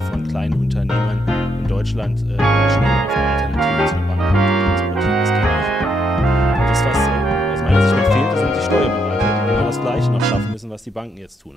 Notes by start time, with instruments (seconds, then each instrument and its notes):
Already playing: upright bass F#2, saxophone section G#3 C4 F#4 A#4
0.13 upright bass D#2
0.52 upright bass C2
0.90 upright bass A#1, saxophone section F#3 C4 D#4 A#4
1.27 upright bass F1, saxophone section F3 C4 D#4 F4
1.65 upright bass A1
2.03 upright bass A#1
2.39 upright bass G#1, saxophone section F3 A#3 C#4 G#4, trombone section F3 G#3 C#4, trumpet section A#4 F5 G#5 C#6
2.77 upright bass C2, trombone section C#3 F3 A#3
2.81 trumpet section G#4 C#5 F5 A#5
3.04 trombone section C#3 F3 G#3, trumpet section F4 A#4 C#5 G#5
3.16 upright bass C#2
3.53 upright bass D#2, trombone section A#3 F4, trumpet section C#4 G4 A#4 F5
3.58 trombone section C#4
3.79 saxophone section F3 C#4 D#4 G4
3.91 upright bass F2
4.17 trombone section G3 A#3 D#4, trumpet section C#4 G4 A#4 D#5
4.29 upright bass G2, trombone section A#3 C#4 F4, trumpet section C#4
4.33 trumpet section G4 A#4 F5
4.66 upright bass F2
4.93 trombone section C4 D#4 F#4, trumpet section D#4 A#4 C5 F#5
5.04 upright bass G#2
5.43 upright bass D#2, trombone section C3 D#3 G#3, saxophone section F#3 A#3 C4 G#4, trumpet section F#4 C5 D#5 G#5
5.67 muted upright bass stroke
5.80 upright bass F2, trombone section A3 C4 D#4, trumpet section C4 F4 A4 D#5
6.18 upright bass C2, trombone section A3 C4 F4, trumpet section D#4 A4 C5 F5
6.52 upright bass A#1, trumpet section A5
6.57 trombone section C#3 F3 A#3, trumpet section G#4 C#5 F5 A#5
6.94 upright bass C#2, trombone section C#3 F3 G#3, saxophone section F3 A#3 C#4 G#4, trumpet section F4 A#4 C#5 G#5
7.18 trombone section A#3 C#4 G4, trumpet section F4 A#4 C#5 G5
7.31 upright bass D#2
7.68 upright bass G2, saxophone section G3 A#4
7.72 saxophone section C#4 F4
7.91 saxophone section F#3 A#3 C4 G#4
7.97 saxophone section A#3 F4 G4 C#5
8.06 upright bass G#2, saxophone section A#3 D#4 F#4 C5
8.33 saxophone section F#3 C4 D#4 A#4
8.45 upright bass F2
8.69 saxophone section F#3 C4 D#4 G#4, grand piano G#3 A#3 C4 D#4 F#4
8.82 upright bass F#2
9.07 saxophone section F#3 C4 D#4 A#4
9.19 upright bass G#2, trumpet section F#4 A#4 C5 G#5
9.46 saxophone section F#3 C4 D#4 A#4
9.58 upright bass C#3, saxophone section G#3 B3 D#4 F4
9.96 upright bass B2
10.19 grand piano G#3 B3 C#4 D#4 F4, trumpet section D#4 B4 C#5 F5
10.34 upright bass G#2